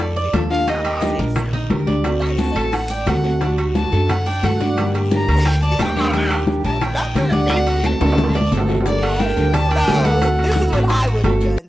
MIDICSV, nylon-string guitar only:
0, 0, Header, 1, 3, 480
1, 0, Start_track
1, 0, Tempo, 340522
1, 963, Time_signature, 4, 2, 24, 8
1, 16339, End_track
2, 0, Start_track
2, 0, Title_t, "Nylon-string guitar"
2, 0, Program_c, 0, 24
2, 465, Note_on_c, 0, 53, 55
2, 479, Note_on_c, 0, 57, 53
2, 491, Note_on_c, 0, 62, 53
2, 496, Note_on_c, 0, 65, 60
2, 691, Note_off_c, 0, 65, 0
2, 704, Note_off_c, 0, 53, 0
2, 708, Note_on_c, 0, 65, 75
2, 709, Note_off_c, 0, 62, 0
2, 711, Note_off_c, 0, 57, 0
2, 726, Note_on_c, 0, 62, 67
2, 738, Note_on_c, 0, 57, 55
2, 941, Note_on_c, 0, 51, 55
2, 946, Note_off_c, 0, 57, 0
2, 946, Note_off_c, 0, 65, 0
2, 951, Note_on_c, 0, 55, 58
2, 955, Note_off_c, 0, 62, 0
2, 974, Note_on_c, 0, 67, 71
2, 1413, Note_off_c, 0, 51, 0
2, 1425, Note_off_c, 0, 55, 0
2, 1430, Note_on_c, 0, 51, 76
2, 1440, Note_off_c, 0, 67, 0
2, 1441, Note_on_c, 0, 55, 75
2, 1449, Note_on_c, 0, 62, 81
2, 1461, Note_on_c, 0, 67, 94
2, 1656, Note_off_c, 0, 67, 0
2, 1668, Note_off_c, 0, 51, 0
2, 1673, Note_on_c, 0, 67, 44
2, 1674, Note_off_c, 0, 55, 0
2, 1678, Note_off_c, 0, 62, 0
2, 1694, Note_on_c, 0, 62, 47
2, 1704, Note_on_c, 0, 55, 43
2, 1899, Note_off_c, 0, 55, 0
2, 1904, Note_off_c, 0, 62, 0
2, 1910, Note_off_c, 0, 67, 0
2, 2395, Note_on_c, 0, 51, 54
2, 2403, Note_on_c, 0, 55, 60
2, 2415, Note_on_c, 0, 62, 53
2, 2422, Note_on_c, 0, 67, 59
2, 2616, Note_off_c, 0, 67, 0
2, 2631, Note_off_c, 0, 51, 0
2, 2633, Note_on_c, 0, 67, 73
2, 2636, Note_off_c, 0, 55, 0
2, 2636, Note_off_c, 0, 62, 0
2, 2653, Note_on_c, 0, 62, 67
2, 2668, Note_on_c, 0, 55, 61
2, 2871, Note_off_c, 0, 67, 0
2, 2880, Note_on_c, 0, 50, 61
2, 2881, Note_off_c, 0, 62, 0
2, 2884, Note_off_c, 0, 55, 0
2, 2890, Note_on_c, 0, 57, 66
2, 2899, Note_on_c, 0, 60, 70
2, 2909, Note_on_c, 0, 66, 69
2, 3340, Note_off_c, 0, 50, 0
2, 3355, Note_off_c, 0, 57, 0
2, 3357, Note_on_c, 0, 50, 72
2, 3364, Note_off_c, 0, 60, 0
2, 3369, Note_off_c, 0, 66, 0
2, 3372, Note_on_c, 0, 57, 80
2, 3385, Note_on_c, 0, 60, 81
2, 3390, Note_on_c, 0, 66, 93
2, 3577, Note_off_c, 0, 66, 0
2, 3593, Note_off_c, 0, 50, 0
2, 3594, Note_on_c, 0, 66, 42
2, 3595, Note_off_c, 0, 60, 0
2, 3601, Note_off_c, 0, 57, 0
2, 3612, Note_on_c, 0, 60, 38
2, 3624, Note_on_c, 0, 57, 38
2, 3827, Note_off_c, 0, 57, 0
2, 3832, Note_off_c, 0, 66, 0
2, 3834, Note_off_c, 0, 60, 0
2, 4321, Note_on_c, 0, 50, 55
2, 4328, Note_on_c, 0, 57, 56
2, 4342, Note_on_c, 0, 60, 57
2, 4350, Note_on_c, 0, 66, 62
2, 4548, Note_off_c, 0, 66, 0
2, 4556, Note_off_c, 0, 50, 0
2, 4559, Note_off_c, 0, 57, 0
2, 4565, Note_on_c, 0, 66, 67
2, 4566, Note_off_c, 0, 60, 0
2, 4583, Note_on_c, 0, 60, 62
2, 4597, Note_on_c, 0, 57, 62
2, 4798, Note_off_c, 0, 57, 0
2, 4798, Note_off_c, 0, 66, 0
2, 4804, Note_on_c, 0, 50, 66
2, 4807, Note_off_c, 0, 60, 0
2, 4815, Note_on_c, 0, 57, 60
2, 4826, Note_on_c, 0, 62, 76
2, 4838, Note_on_c, 0, 66, 75
2, 5259, Note_off_c, 0, 50, 0
2, 5273, Note_off_c, 0, 57, 0
2, 5275, Note_on_c, 0, 50, 71
2, 5280, Note_off_c, 0, 62, 0
2, 5290, Note_on_c, 0, 57, 75
2, 5295, Note_off_c, 0, 66, 0
2, 5297, Note_on_c, 0, 62, 78
2, 5310, Note_on_c, 0, 66, 81
2, 5502, Note_off_c, 0, 66, 0
2, 5513, Note_off_c, 0, 50, 0
2, 5514, Note_off_c, 0, 62, 0
2, 5519, Note_on_c, 0, 66, 51
2, 5520, Note_off_c, 0, 57, 0
2, 5531, Note_on_c, 0, 62, 44
2, 5545, Note_on_c, 0, 57, 37
2, 5755, Note_off_c, 0, 57, 0
2, 5755, Note_off_c, 0, 66, 0
2, 5758, Note_off_c, 0, 62, 0
2, 6237, Note_on_c, 0, 50, 50
2, 6250, Note_on_c, 0, 57, 52
2, 6258, Note_on_c, 0, 62, 59
2, 6265, Note_on_c, 0, 66, 62
2, 6464, Note_off_c, 0, 66, 0
2, 6474, Note_off_c, 0, 50, 0
2, 6480, Note_off_c, 0, 62, 0
2, 6481, Note_off_c, 0, 57, 0
2, 6481, Note_on_c, 0, 66, 62
2, 6497, Note_on_c, 0, 62, 68
2, 6509, Note_on_c, 0, 57, 64
2, 6716, Note_off_c, 0, 66, 0
2, 6719, Note_on_c, 0, 50, 61
2, 6724, Note_off_c, 0, 62, 0
2, 6727, Note_on_c, 0, 55, 74
2, 6730, Note_off_c, 0, 57, 0
2, 6737, Note_on_c, 0, 58, 67
2, 6743, Note_on_c, 0, 62, 67
2, 6750, Note_on_c, 0, 67, 69
2, 7181, Note_off_c, 0, 50, 0
2, 7192, Note_off_c, 0, 55, 0
2, 7198, Note_on_c, 0, 50, 77
2, 7200, Note_off_c, 0, 58, 0
2, 7201, Note_off_c, 0, 62, 0
2, 7209, Note_on_c, 0, 55, 77
2, 7210, Note_off_c, 0, 67, 0
2, 7217, Note_on_c, 0, 58, 77
2, 7218, Note_on_c, 0, 62, 76
2, 7230, Note_on_c, 0, 67, 90
2, 7423, Note_off_c, 0, 67, 0
2, 7434, Note_off_c, 0, 50, 0
2, 7439, Note_off_c, 0, 62, 0
2, 7440, Note_off_c, 0, 55, 0
2, 7440, Note_on_c, 0, 67, 51
2, 7444, Note_off_c, 0, 58, 0
2, 7472, Note_on_c, 0, 58, 43
2, 7674, Note_off_c, 0, 58, 0
2, 7675, Note_off_c, 0, 67, 0
2, 8162, Note_on_c, 0, 55, 56
2, 8174, Note_on_c, 0, 58, 57
2, 8187, Note_on_c, 0, 62, 58
2, 8189, Note_on_c, 0, 67, 57
2, 8376, Note_off_c, 0, 67, 0
2, 8391, Note_off_c, 0, 62, 0
2, 8393, Note_on_c, 0, 67, 79
2, 8396, Note_off_c, 0, 55, 0
2, 8402, Note_off_c, 0, 58, 0
2, 8407, Note_on_c, 0, 62, 61
2, 8418, Note_on_c, 0, 58, 67
2, 8424, Note_on_c, 0, 55, 63
2, 8625, Note_off_c, 0, 55, 0
2, 8631, Note_off_c, 0, 67, 0
2, 8631, Note_on_c, 0, 51, 74
2, 8638, Note_off_c, 0, 58, 0
2, 8638, Note_off_c, 0, 62, 0
2, 8643, Note_on_c, 0, 55, 75
2, 8654, Note_on_c, 0, 62, 77
2, 8661, Note_on_c, 0, 67, 77
2, 9089, Note_off_c, 0, 51, 0
2, 9098, Note_off_c, 0, 55, 0
2, 9106, Note_on_c, 0, 51, 72
2, 9111, Note_off_c, 0, 62, 0
2, 9115, Note_on_c, 0, 55, 80
2, 9120, Note_off_c, 0, 67, 0
2, 9128, Note_on_c, 0, 62, 91
2, 9136, Note_on_c, 0, 67, 81
2, 9337, Note_off_c, 0, 67, 0
2, 9347, Note_off_c, 0, 51, 0
2, 9351, Note_off_c, 0, 62, 0
2, 9352, Note_off_c, 0, 55, 0
2, 9354, Note_on_c, 0, 67, 47
2, 9368, Note_on_c, 0, 62, 40
2, 9386, Note_on_c, 0, 55, 40
2, 9583, Note_off_c, 0, 55, 0
2, 9585, Note_off_c, 0, 62, 0
2, 9591, Note_off_c, 0, 67, 0
2, 10073, Note_on_c, 0, 51, 48
2, 10081, Note_on_c, 0, 55, 60
2, 10094, Note_on_c, 0, 62, 63
2, 10101, Note_on_c, 0, 67, 68
2, 10304, Note_off_c, 0, 67, 0
2, 10310, Note_off_c, 0, 51, 0
2, 10314, Note_off_c, 0, 55, 0
2, 10321, Note_off_c, 0, 62, 0
2, 10321, Note_on_c, 0, 67, 81
2, 10338, Note_on_c, 0, 62, 77
2, 10347, Note_on_c, 0, 55, 64
2, 10554, Note_off_c, 0, 67, 0
2, 10557, Note_on_c, 0, 50, 72
2, 10563, Note_off_c, 0, 62, 0
2, 10564, Note_off_c, 0, 55, 0
2, 10570, Note_on_c, 0, 57, 79
2, 10578, Note_on_c, 0, 60, 64
2, 10588, Note_on_c, 0, 66, 79
2, 11019, Note_off_c, 0, 50, 0
2, 11032, Note_off_c, 0, 57, 0
2, 11036, Note_on_c, 0, 50, 82
2, 11042, Note_off_c, 0, 60, 0
2, 11047, Note_off_c, 0, 66, 0
2, 11049, Note_on_c, 0, 57, 75
2, 11057, Note_on_c, 0, 60, 78
2, 11069, Note_on_c, 0, 66, 91
2, 11261, Note_off_c, 0, 66, 0
2, 11271, Note_off_c, 0, 50, 0
2, 11278, Note_off_c, 0, 57, 0
2, 11278, Note_on_c, 0, 66, 51
2, 11282, Note_off_c, 0, 60, 0
2, 11296, Note_on_c, 0, 60, 43
2, 11311, Note_on_c, 0, 57, 37
2, 11510, Note_off_c, 0, 57, 0
2, 11512, Note_off_c, 0, 66, 0
2, 11518, Note_off_c, 0, 60, 0
2, 11999, Note_on_c, 0, 50, 60
2, 12008, Note_on_c, 0, 57, 54
2, 12021, Note_on_c, 0, 60, 60
2, 12031, Note_on_c, 0, 66, 58
2, 12219, Note_off_c, 0, 66, 0
2, 12232, Note_off_c, 0, 50, 0
2, 12236, Note_on_c, 0, 66, 71
2, 12237, Note_off_c, 0, 57, 0
2, 12238, Note_off_c, 0, 60, 0
2, 12255, Note_on_c, 0, 60, 60
2, 12268, Note_on_c, 0, 57, 65
2, 12471, Note_off_c, 0, 66, 0
2, 12478, Note_on_c, 0, 50, 68
2, 12480, Note_off_c, 0, 60, 0
2, 12487, Note_off_c, 0, 57, 0
2, 12489, Note_on_c, 0, 55, 74
2, 12494, Note_on_c, 0, 58, 77
2, 12500, Note_on_c, 0, 62, 64
2, 12510, Note_on_c, 0, 69, 77
2, 12942, Note_off_c, 0, 55, 0
2, 12951, Note_off_c, 0, 50, 0
2, 12954, Note_off_c, 0, 58, 0
2, 12959, Note_on_c, 0, 55, 51
2, 12962, Note_off_c, 0, 62, 0
2, 12967, Note_off_c, 0, 69, 0
2, 12971, Note_on_c, 0, 58, 56
2, 12981, Note_on_c, 0, 62, 49
2, 12987, Note_on_c, 0, 69, 55
2, 13180, Note_off_c, 0, 69, 0
2, 13190, Note_off_c, 0, 62, 0
2, 13191, Note_off_c, 0, 55, 0
2, 13197, Note_on_c, 0, 69, 67
2, 13198, Note_off_c, 0, 58, 0
2, 13207, Note_on_c, 0, 62, 62
2, 13218, Note_on_c, 0, 58, 61
2, 13228, Note_on_c, 0, 55, 53
2, 13431, Note_off_c, 0, 69, 0
2, 13434, Note_off_c, 0, 55, 0
2, 13435, Note_off_c, 0, 62, 0
2, 13436, Note_off_c, 0, 58, 0
2, 13930, Note_on_c, 0, 55, 53
2, 13942, Note_on_c, 0, 58, 51
2, 13951, Note_on_c, 0, 62, 56
2, 13959, Note_on_c, 0, 69, 62
2, 14392, Note_off_c, 0, 55, 0
2, 14398, Note_on_c, 0, 50, 69
2, 14403, Note_off_c, 0, 58, 0
2, 14407, Note_off_c, 0, 62, 0
2, 14409, Note_on_c, 0, 57, 68
2, 14411, Note_off_c, 0, 69, 0
2, 14416, Note_on_c, 0, 60, 67
2, 14428, Note_on_c, 0, 66, 73
2, 14865, Note_off_c, 0, 50, 0
2, 14876, Note_off_c, 0, 57, 0
2, 14880, Note_off_c, 0, 60, 0
2, 14882, Note_on_c, 0, 50, 48
2, 14885, Note_off_c, 0, 66, 0
2, 14891, Note_on_c, 0, 57, 61
2, 14902, Note_on_c, 0, 60, 57
2, 14910, Note_on_c, 0, 66, 58
2, 15101, Note_off_c, 0, 66, 0
2, 15112, Note_off_c, 0, 50, 0
2, 15117, Note_off_c, 0, 57, 0
2, 15118, Note_off_c, 0, 60, 0
2, 15118, Note_on_c, 0, 66, 68
2, 15135, Note_on_c, 0, 60, 58
2, 15148, Note_on_c, 0, 57, 59
2, 15350, Note_off_c, 0, 66, 0
2, 15357, Note_off_c, 0, 57, 0
2, 15359, Note_off_c, 0, 60, 0
2, 15843, Note_on_c, 0, 50, 58
2, 15855, Note_on_c, 0, 57, 52
2, 15866, Note_on_c, 0, 60, 57
2, 15870, Note_on_c, 0, 66, 61
2, 16296, Note_off_c, 0, 50, 0
2, 16318, Note_off_c, 0, 57, 0
2, 16324, Note_off_c, 0, 60, 0
2, 16326, Note_off_c, 0, 66, 0
2, 16339, End_track
3, 0, Start_track
3, 0, Title_t, "Muted nylon-string guitar strokes"
3, 1, Note_on_c, 9, 29, 63
3, 142, Note_off_c, 9, 29, 0
3, 1909, Note_on_c, 9, 29, 63
3, 2050, Note_off_c, 9, 29, 0
3, 3839, Note_on_c, 9, 29, 62
3, 3980, Note_off_c, 9, 29, 0
3, 5765, Note_on_c, 9, 29, 62
3, 5906, Note_off_c, 9, 29, 0
3, 7684, Note_on_c, 9, 29, 64
3, 7825, Note_off_c, 9, 29, 0
3, 9592, Note_on_c, 9, 29, 59
3, 9733, Note_off_c, 9, 29, 0
3, 11519, Note_on_c, 9, 29, 61
3, 11660, Note_off_c, 9, 29, 0
3, 13444, Note_on_c, 9, 29, 56
3, 13585, Note_off_c, 9, 29, 0
3, 16339, End_track
0, 0, End_of_file